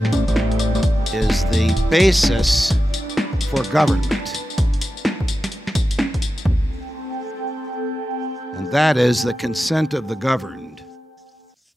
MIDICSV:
0, 0, Header, 1, 6, 480
1, 0, Start_track
1, 0, Key_signature, 0, "minor"
1, 0, Tempo, 468750
1, 850, Time_signature, 4, 2, 24, 8
1, 11819, End_track
2, 0, Start_track
2, 0, Title_t, "Synth pluck"
2, 0, Program_c, 0, 84
2, 130, Note_on_c, 0, 74, 91
2, 232, Note_off_c, 0, 74, 0
2, 290, Note_on_c, 0, 74, 77
2, 341, Note_off_c, 0, 74, 0
2, 610, Note_on_c, 0, 74, 88
2, 712, Note_off_c, 0, 74, 0
2, 771, Note_on_c, 0, 74, 73
2, 821, Note_off_c, 0, 74, 0
2, 11819, End_track
3, 0, Start_track
3, 0, Title_t, "Analog synth pad"
3, 0, Program_c, 1, 89
3, 0, Note_on_c, 1, 60, 74
3, 0, Note_on_c, 1, 69, 78
3, 0, Note_on_c, 1, 79, 80
3, 848, Note_off_c, 1, 60, 0
3, 849, Note_on_c, 1, 64, 85
3, 1022, Note_on_c, 1, 74, 78
3, 1538, Note_off_c, 1, 69, 0
3, 2528, Note_off_c, 1, 79, 0
3, 2530, Note_on_c, 1, 62, 92
3, 3032, Note_on_c, 1, 71, 78
3, 3312, Note_off_c, 1, 74, 0
3, 3313, Note_off_c, 1, 64, 0
3, 3424, Note_on_c, 1, 81, 87
3, 4450, Note_off_c, 1, 71, 0
3, 4577, Note_off_c, 1, 81, 0
3, 4690, Note_off_c, 1, 62, 0
3, 6610, Note_on_c, 1, 60, 79
3, 6709, Note_on_c, 1, 69, 77
3, 6787, Note_on_c, 1, 79, 77
3, 10616, Note_off_c, 1, 60, 0
3, 10715, Note_off_c, 1, 69, 0
3, 10794, Note_off_c, 1, 79, 0
3, 11819, End_track
4, 0, Start_track
4, 0, Title_t, "Clean electric guitar"
4, 0, Program_c, 2, 27
4, 125, Note_on_c, 2, 57, 91
4, 130, Note_on_c, 2, 67, 82
4, 134, Note_on_c, 2, 72, 98
4, 137, Note_on_c, 2, 64, 79
4, 236, Note_off_c, 2, 57, 0
4, 236, Note_off_c, 2, 64, 0
4, 236, Note_off_c, 2, 67, 0
4, 236, Note_off_c, 2, 72, 0
4, 286, Note_on_c, 2, 57, 85
4, 287, Note_on_c, 2, 67, 78
4, 289, Note_on_c, 2, 72, 99
4, 292, Note_on_c, 2, 64, 83
4, 730, Note_off_c, 2, 64, 0
4, 730, Note_off_c, 2, 67, 0
4, 730, Note_off_c, 2, 72, 0
4, 731, Note_off_c, 2, 57, 0
4, 764, Note_on_c, 2, 57, 99
4, 770, Note_on_c, 2, 67, 93
4, 774, Note_on_c, 2, 72, 106
4, 779, Note_on_c, 2, 64, 93
4, 822, Note_off_c, 2, 64, 0
4, 822, Note_off_c, 2, 67, 0
4, 823, Note_off_c, 2, 57, 0
4, 823, Note_off_c, 2, 72, 0
4, 11819, End_track
5, 0, Start_track
5, 0, Title_t, "FM bass"
5, 0, Program_c, 3, 39
5, 0, Note_on_c, 3, 45, 92
5, 233, Note_off_c, 3, 45, 0
5, 288, Note_on_c, 3, 33, 83
5, 821, Note_off_c, 3, 33, 0
5, 1249, Note_on_c, 3, 28, 85
5, 1542, Note_off_c, 3, 28, 0
5, 1570, Note_on_c, 3, 40, 91
5, 1775, Note_off_c, 3, 40, 0
5, 1809, Note_on_c, 3, 26, 88
5, 1935, Note_off_c, 3, 26, 0
5, 2289, Note_on_c, 3, 31, 90
5, 2415, Note_off_c, 3, 31, 0
5, 2451, Note_on_c, 3, 28, 107
5, 2529, Note_on_c, 3, 35, 106
5, 2545, Note_off_c, 3, 28, 0
5, 2655, Note_off_c, 3, 35, 0
5, 11819, End_track
6, 0, Start_track
6, 0, Title_t, "Drums"
6, 49, Note_on_c, 9, 40, 56
6, 128, Note_on_c, 9, 46, 106
6, 128, Note_on_c, 9, 54, 83
6, 128, Note_on_c, 9, 63, 89
6, 129, Note_on_c, 9, 36, 109
6, 151, Note_off_c, 9, 40, 0
6, 231, Note_off_c, 9, 46, 0
6, 231, Note_off_c, 9, 54, 0
6, 231, Note_off_c, 9, 63, 0
6, 232, Note_off_c, 9, 36, 0
6, 288, Note_on_c, 9, 42, 65
6, 288, Note_on_c, 9, 54, 45
6, 368, Note_off_c, 9, 54, 0
6, 368, Note_on_c, 9, 38, 123
6, 368, Note_on_c, 9, 54, 32
6, 391, Note_off_c, 9, 42, 0
6, 470, Note_off_c, 9, 38, 0
6, 470, Note_off_c, 9, 54, 0
6, 528, Note_on_c, 9, 42, 53
6, 608, Note_on_c, 9, 46, 90
6, 608, Note_on_c, 9, 54, 77
6, 630, Note_off_c, 9, 42, 0
6, 710, Note_off_c, 9, 46, 0
6, 710, Note_off_c, 9, 54, 0
6, 768, Note_on_c, 9, 54, 48
6, 848, Note_off_c, 9, 54, 0
6, 848, Note_on_c, 9, 42, 72
6, 848, Note_on_c, 9, 54, 34
6, 849, Note_on_c, 9, 36, 125
6, 950, Note_off_c, 9, 42, 0
6, 950, Note_off_c, 9, 54, 0
6, 952, Note_off_c, 9, 36, 0
6, 1088, Note_on_c, 9, 46, 105
6, 1088, Note_on_c, 9, 54, 80
6, 1191, Note_off_c, 9, 46, 0
6, 1191, Note_off_c, 9, 54, 0
6, 1248, Note_on_c, 9, 54, 45
6, 1328, Note_off_c, 9, 54, 0
6, 1328, Note_on_c, 9, 38, 123
6, 1328, Note_on_c, 9, 40, 57
6, 1328, Note_on_c, 9, 54, 36
6, 1430, Note_off_c, 9, 38, 0
6, 1430, Note_off_c, 9, 40, 0
6, 1430, Note_off_c, 9, 54, 0
6, 1567, Note_on_c, 9, 46, 99
6, 1567, Note_on_c, 9, 54, 82
6, 1670, Note_off_c, 9, 46, 0
6, 1670, Note_off_c, 9, 54, 0
6, 1728, Note_on_c, 9, 40, 66
6, 1728, Note_on_c, 9, 42, 69
6, 1728, Note_on_c, 9, 54, 45
6, 1808, Note_off_c, 9, 42, 0
6, 1808, Note_off_c, 9, 54, 0
6, 1808, Note_on_c, 9, 42, 72
6, 1808, Note_on_c, 9, 54, 35
6, 1830, Note_off_c, 9, 40, 0
6, 1911, Note_off_c, 9, 42, 0
6, 1911, Note_off_c, 9, 54, 0
6, 1968, Note_on_c, 9, 40, 56
6, 2048, Note_on_c, 9, 46, 115
6, 2048, Note_on_c, 9, 54, 81
6, 2050, Note_on_c, 9, 36, 104
6, 2070, Note_off_c, 9, 40, 0
6, 2150, Note_off_c, 9, 46, 0
6, 2150, Note_off_c, 9, 54, 0
6, 2152, Note_off_c, 9, 36, 0
6, 2208, Note_on_c, 9, 42, 71
6, 2208, Note_on_c, 9, 54, 46
6, 2288, Note_off_c, 9, 54, 0
6, 2288, Note_on_c, 9, 38, 111
6, 2288, Note_on_c, 9, 54, 32
6, 2288, Note_on_c, 9, 63, 81
6, 2310, Note_off_c, 9, 42, 0
6, 2390, Note_off_c, 9, 38, 0
6, 2390, Note_off_c, 9, 54, 0
6, 2390, Note_off_c, 9, 63, 0
6, 2448, Note_on_c, 9, 42, 53
6, 2450, Note_on_c, 9, 36, 59
6, 2528, Note_on_c, 9, 46, 95
6, 2528, Note_on_c, 9, 54, 78
6, 2551, Note_off_c, 9, 42, 0
6, 2552, Note_off_c, 9, 36, 0
6, 2631, Note_off_c, 9, 46, 0
6, 2631, Note_off_c, 9, 54, 0
6, 2689, Note_on_c, 9, 54, 48
6, 2769, Note_off_c, 9, 54, 0
6, 2769, Note_on_c, 9, 42, 72
6, 2769, Note_on_c, 9, 54, 33
6, 2770, Note_on_c, 9, 36, 117
6, 2871, Note_off_c, 9, 42, 0
6, 2871, Note_off_c, 9, 54, 0
6, 2872, Note_off_c, 9, 36, 0
6, 3008, Note_on_c, 9, 46, 112
6, 3008, Note_on_c, 9, 54, 77
6, 3111, Note_off_c, 9, 46, 0
6, 3111, Note_off_c, 9, 54, 0
6, 3169, Note_on_c, 9, 54, 44
6, 3249, Note_off_c, 9, 54, 0
6, 3249, Note_on_c, 9, 38, 118
6, 3249, Note_on_c, 9, 40, 57
6, 3249, Note_on_c, 9, 54, 33
6, 3352, Note_off_c, 9, 38, 0
6, 3352, Note_off_c, 9, 40, 0
6, 3352, Note_off_c, 9, 54, 0
6, 3410, Note_on_c, 9, 36, 61
6, 3489, Note_on_c, 9, 46, 99
6, 3489, Note_on_c, 9, 54, 77
6, 3512, Note_off_c, 9, 36, 0
6, 3591, Note_off_c, 9, 46, 0
6, 3591, Note_off_c, 9, 54, 0
6, 3649, Note_on_c, 9, 40, 67
6, 3649, Note_on_c, 9, 42, 70
6, 3649, Note_on_c, 9, 54, 45
6, 3729, Note_off_c, 9, 42, 0
6, 3729, Note_off_c, 9, 54, 0
6, 3729, Note_on_c, 9, 42, 75
6, 3729, Note_on_c, 9, 54, 34
6, 3752, Note_off_c, 9, 40, 0
6, 3832, Note_off_c, 9, 42, 0
6, 3832, Note_off_c, 9, 54, 0
6, 3889, Note_on_c, 9, 40, 56
6, 3969, Note_on_c, 9, 46, 109
6, 3969, Note_on_c, 9, 54, 78
6, 3969, Note_on_c, 9, 63, 81
6, 3970, Note_on_c, 9, 36, 102
6, 3991, Note_off_c, 9, 40, 0
6, 4072, Note_off_c, 9, 36, 0
6, 4072, Note_off_c, 9, 46, 0
6, 4072, Note_off_c, 9, 54, 0
6, 4072, Note_off_c, 9, 63, 0
6, 4129, Note_on_c, 9, 42, 71
6, 4129, Note_on_c, 9, 54, 42
6, 4209, Note_off_c, 9, 54, 0
6, 4209, Note_on_c, 9, 38, 116
6, 4209, Note_on_c, 9, 54, 33
6, 4232, Note_off_c, 9, 42, 0
6, 4311, Note_off_c, 9, 38, 0
6, 4311, Note_off_c, 9, 54, 0
6, 4368, Note_on_c, 9, 42, 56
6, 4449, Note_on_c, 9, 46, 95
6, 4449, Note_on_c, 9, 54, 77
6, 4471, Note_off_c, 9, 42, 0
6, 4552, Note_off_c, 9, 46, 0
6, 4552, Note_off_c, 9, 54, 0
6, 4609, Note_on_c, 9, 54, 48
6, 4689, Note_off_c, 9, 54, 0
6, 4689, Note_on_c, 9, 42, 71
6, 4689, Note_on_c, 9, 54, 33
6, 4690, Note_on_c, 9, 36, 123
6, 4792, Note_off_c, 9, 36, 0
6, 4792, Note_off_c, 9, 42, 0
6, 4792, Note_off_c, 9, 54, 0
6, 4850, Note_on_c, 9, 42, 40
6, 4930, Note_on_c, 9, 46, 117
6, 4930, Note_on_c, 9, 54, 73
6, 4952, Note_off_c, 9, 42, 0
6, 5032, Note_off_c, 9, 46, 0
6, 5032, Note_off_c, 9, 54, 0
6, 5091, Note_on_c, 9, 54, 44
6, 5171, Note_off_c, 9, 54, 0
6, 5171, Note_on_c, 9, 38, 125
6, 5171, Note_on_c, 9, 40, 59
6, 5171, Note_on_c, 9, 54, 33
6, 5273, Note_off_c, 9, 38, 0
6, 5273, Note_off_c, 9, 40, 0
6, 5273, Note_off_c, 9, 54, 0
6, 5330, Note_on_c, 9, 36, 60
6, 5410, Note_on_c, 9, 46, 106
6, 5410, Note_on_c, 9, 54, 74
6, 5432, Note_off_c, 9, 36, 0
6, 5513, Note_off_c, 9, 46, 0
6, 5513, Note_off_c, 9, 54, 0
6, 5570, Note_on_c, 9, 40, 69
6, 5570, Note_on_c, 9, 42, 70
6, 5570, Note_on_c, 9, 54, 43
6, 5650, Note_off_c, 9, 42, 0
6, 5650, Note_off_c, 9, 54, 0
6, 5650, Note_on_c, 9, 42, 69
6, 5650, Note_on_c, 9, 54, 31
6, 5672, Note_off_c, 9, 40, 0
6, 5752, Note_off_c, 9, 42, 0
6, 5752, Note_off_c, 9, 54, 0
6, 5810, Note_on_c, 9, 40, 59
6, 5890, Note_on_c, 9, 36, 104
6, 5890, Note_on_c, 9, 46, 117
6, 5890, Note_on_c, 9, 54, 76
6, 5912, Note_off_c, 9, 40, 0
6, 5992, Note_off_c, 9, 36, 0
6, 5992, Note_off_c, 9, 46, 0
6, 5992, Note_off_c, 9, 54, 0
6, 6050, Note_on_c, 9, 42, 68
6, 6050, Note_on_c, 9, 54, 43
6, 6130, Note_off_c, 9, 54, 0
6, 6130, Note_on_c, 9, 38, 116
6, 6130, Note_on_c, 9, 54, 31
6, 6130, Note_on_c, 9, 63, 71
6, 6153, Note_off_c, 9, 42, 0
6, 6233, Note_off_c, 9, 38, 0
6, 6233, Note_off_c, 9, 54, 0
6, 6233, Note_off_c, 9, 63, 0
6, 6290, Note_on_c, 9, 36, 60
6, 6290, Note_on_c, 9, 42, 55
6, 6370, Note_on_c, 9, 46, 101
6, 6370, Note_on_c, 9, 54, 75
6, 6392, Note_off_c, 9, 36, 0
6, 6392, Note_off_c, 9, 42, 0
6, 6472, Note_off_c, 9, 46, 0
6, 6472, Note_off_c, 9, 54, 0
6, 6530, Note_on_c, 9, 42, 40
6, 6530, Note_on_c, 9, 54, 45
6, 6610, Note_on_c, 9, 36, 110
6, 6610, Note_on_c, 9, 43, 110
6, 6632, Note_off_c, 9, 42, 0
6, 6632, Note_off_c, 9, 54, 0
6, 6712, Note_off_c, 9, 36, 0
6, 6712, Note_off_c, 9, 43, 0
6, 11819, End_track
0, 0, End_of_file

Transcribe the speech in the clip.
is the basis for government. and that is the consent of the governed.